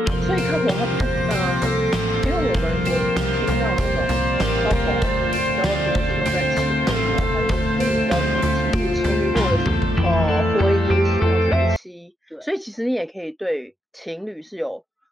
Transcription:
Already playing: A#3 D4 F4 A4
0.06 C2 C3 F3 A#3 F4 A#4 C5, kick, closed hi-hat
0.37 C4 A#6, closed hi-hat
0.57 D6
0.68 C2 G4, snare, closed hi-hat
0.99 C2 A#3 C5, kick, closed hi-hat
1.31 C2 C4 C5, closed hi-hat
1.61 C2 A#3 A4, closed hi-hat
1.93 A1 G4, snare, closed hi-hat
2.23 A#1 A#3, kick, closed hi-hat
2.54 C2 F3 A#4, kick, closed hi-hat
2.85 C4, closed hi-hat
3.16 C2 G4, snare, closed hi-hat
3.47 C2 A#3 C5 D5, closed hi-hat
3.68 F5
3.78 C2 C4 C5, kick, closed hi-hat
3.89 G5
4.09 C2 A#3, closed hi-hat
4.40 A1 G4 A#4, snare, closed hi-hat
4.71 C2 A#3, kick, closed hi-hat
5.02 D2 D3 A3 C5, kick, closed hi-hat
5.33 C4, closed hi-hat
5.64 D2 F4 D5, snare, closed hi-hat, tambourine
5.95 D2 A3, kick, closed hi-hat
6.26 D2 C4 C5, closed hi-hat
6.57 D2 A3, closed hi-hat
6.87 A1 F4 A4, snare, closed hi-hat, tambourine
7.18 C2 A3, kick, closed hi-hat
7.49 D2 A3 C5, kick, closed hi-hat
7.80 C4, closed hi-hat
8.11 D2 F4 C5, snare, closed hi-hat, tambourine
8.42 D2 A3, closed hi-hat
8.73 D2 C4 F4, kick, closed hi-hat
9.04 D2 A3, closed hi-hat
9.35 C2 F4, snare
9.51 high tom
9.66 E2 A3, mid tom
9.82 floor tom
9.97 F2 E3 C4 A4
10.28 E3 A4
10.59 F2 A3 G4 C5
10.90 F2 C4 G4
11.20 F2 A3 A4
11.51 F2 C4 E5

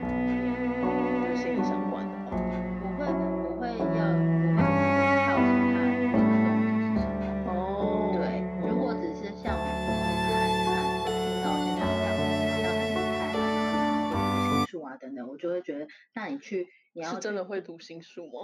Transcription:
0.02 B1 B3
0.82 F#3 D4 F#4
1.57 F#3 G3 D4 F#4
2.32 A#1 F#3
3.06 F#3 C#4 E4
3.79 E3 F#3 C#4 E4
4.58 G2 C#4
5.35 G3 B3 E4
6.14 A2 G3 A3 C#4 E4
6.95 D2 G3
7.80 F#3 A3 D4
8.63 F#3 A3 D4
9.47 D2 F#3 A5
9.88 A2
10.28 A3
10.67 F#4
11.05 F#3 A4 F#5
11.45 D4
11.79 F#2 A3 E5
12.18 D3
12.56 A3
12.96 F#4
13.33 A3 A4 D5
13.73 D4
14.13 G2 B3 D6
14.51 D3

